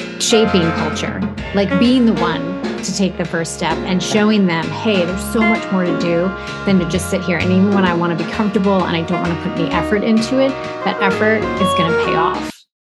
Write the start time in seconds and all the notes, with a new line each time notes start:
Already playing: A#1 G#3 A#3 C#4 F4 C5
0.28 F#1 F3 D#4 A4 C5 D#5 F5
0.32 C4 A4
0.43 F1, snare
0.61 snare
0.76 snare
0.92 hi-hat pedal, mid tom
1.07 mid tom
1.22 mid tom
1.36 F2 A#2 G#3 A#3 F4, kick, crash
1.70 C#4
1.84 C#2 C4, kick, hi-hat pedal, ride
2.15 A#3, snare, ride
2.30 A#1 C#4, kick
2.62 G#3 A#3 C4 C#4 F4, snare
2.76 D2, kick, hi-hat pedal, ride
3.23 C#2, kick, ride
3.69 C2 G#3 A#3 C4 C#4 F4, kick, hi-hat pedal, ride
4.01 ride
4.15 A#1, kick, ride
4.62 G#1, kick, hi-hat pedal, ride
4.94 snare, ride
5.08 C#2, kick, ride
5.41 F4
5.54 A#1 D#4, kick, hi-hat pedal, ride
5.85 G#3 A#3 C4 C#4 F4, ride
6.00 C2, kick, ride
6.05 F4
6.47 C#2, kick, hi-hat pedal, ride
6.78 kick
6.93 F2, kick, ride
7.40 G#2, kick, hi-hat pedal, ride
7.71 G#3 A#3 C4 C#4 F4, ride
7.86 A#2, kick, ride
8.17 snare
8.32 F2, kick, hi-hat pedal, ride
8.64 ride
8.77 F#2 D#4 F#4, kick, ride
9.13 F4
9.24 F2 D#4, kick, hi-hat pedal, ride
9.56 C#4, ride
9.71 D#2, kick, ride
9.75 D#4
10.02 muted upright bass stroke
10.17 C2, kick, hi-hat pedal, ride
10.49 ride
10.63 A#1, kick, ride
10.81 C5
10.98 A#4
11.09 G#1 G#4, kick, snare, hi-hat pedal, ride
11.40 F#3 A#3 C#4 D#4 F4 C5, kick, ride
11.56 F#1 C#5, kick, ride
11.88 A#4, snare
12.02 C#2 F#4, kick, hi-hat pedal, ride
12.34 D#4, snare, ride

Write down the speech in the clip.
shaping culture like being the one to take the first step and showing them, hey, there's so much more to do than to mm-hmm. just sit here. And even when I want to be comfortable and I don't want to put any effort into it, that effort is going to pay off.